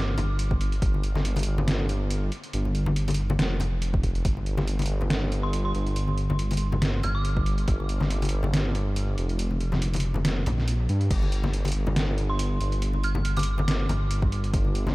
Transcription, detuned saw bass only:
Already playing: G1
0.18 G1
0.82 G1
1.46 G1
2.54 G1
3.39 F1
4.25 G1
4.89 G1
5.75 G1
7.04 G1
7.68 G1
8.32 G1
9.18 F1
10.46 A#1
10.89 G2
11.11 G1
11.75 G1
12.61 G1
13.89 G1
14.54 G1

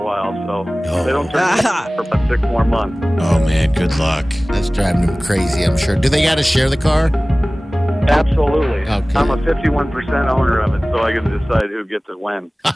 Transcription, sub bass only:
2.14 A#1
2.59 A#1
3.02 F2
3.32 A#1
3.76 C2
4.20 A#1
4.49 F1
4.94 F1
5.37 C2
5.67 D#2
6.12 D#2
6.55 C2
6.85 A#1
7.30 A#1
7.73 F2
8.02 A#1
8.47 C2
8.90 A#1
9.20 F1
9.65 F1
10.08 C2
10.37 D#2
10.82 D#2
11.25 C2
11.55 A#1

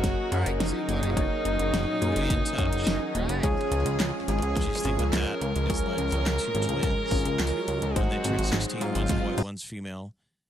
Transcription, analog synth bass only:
0.04 F#1
0.32 F#2
0.46 F#1
0.60 F#1
0.89 F#1
1.03 F#1
1.17 F#1
1.45 F#1
1.59 F#1
1.73 F#1
2.02 F#2
2.16 F#1
2.30 F#1
2.58 F#2
2.72 F#1
2.87 F#1
3.15 D#1
3.29 F#1
3.43 C#2
3.71 C#2
3.86 C#2
4.00 C#2
4.28 G#1
4.42 C#2
4.57 C#2
4.85 G#1
4.99 C#2
5.13 C#2
5.41 C#2
5.56 C#2
5.70 C#2
5.98 C#2
6.12 C#2
6.26 C#2
6.55 G#1
6.69 C#2
6.83 C#2
7.11 G#1
7.25 C#2
7.40 C#2
7.68 C#2
7.82 C#2
7.96 G#1
8.25 G#1
8.39 G#1
8.53 G#1
8.81 G#2
8.95 G#1
9.09 G#1
9.38 G#2

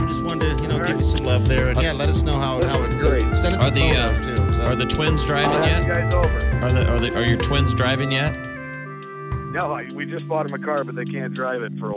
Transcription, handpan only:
Already playing: E4
0.12 C4
0.41 A4
0.70 G4
0.87 E4
0.99 A4
2.03 G4
2.16 E4
2.45 C4
2.74 A4
3.03 G4
3.20 E4
3.32 A4
4.36 G4
4.49 F4
4.78 C4
5.07 A4
5.36 G4
5.53 F4
5.65 A4
6.69 G4
6.81 F4
7.10 F4
7.27 C4
7.40 C4
7.56 C4
7.69 C4
7.86 C4

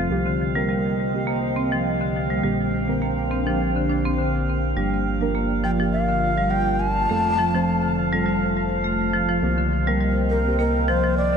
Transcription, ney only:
5.64 G5
5.93 F5
6.50 G5
6.80 A5
10.30 A#4
10.59 A#4
10.88 C5
11.17 D5

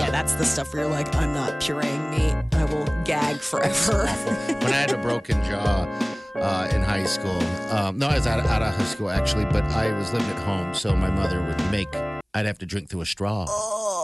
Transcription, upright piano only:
0.08 C5
0.78 D5
1.48 C5
2.87 C5
3.57 C#5
4.27 C5
5.64 C5
6.35 C#5
7.05 C5
8.45 C5
9.17 D5
9.85 C5
11.24 C5
11.94 D5

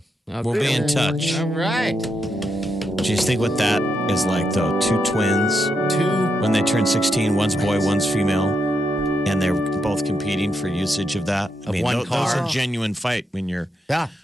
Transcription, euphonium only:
0.64 D3
1.20 E3
1.75 A2
2.30 G2
2.85 F#2
3.39 B2
3.67 A2
3.95 B2
4.24 F#2
4.53 G2
4.83 A2
5.13 A2
5.44 C#3
5.75 D3
6.08 B2
6.42 A2
6.77 G2
7.13 D2

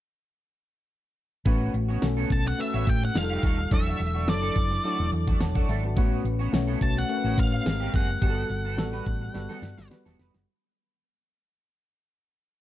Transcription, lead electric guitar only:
2.32 A5
2.48 F#5
2.60 E5
2.89 G5
3.05 F#5
3.17 F5
3.74 E5
4.29 D5
6.82 A5
6.98 F#5
7.40 F5
7.96 F#5

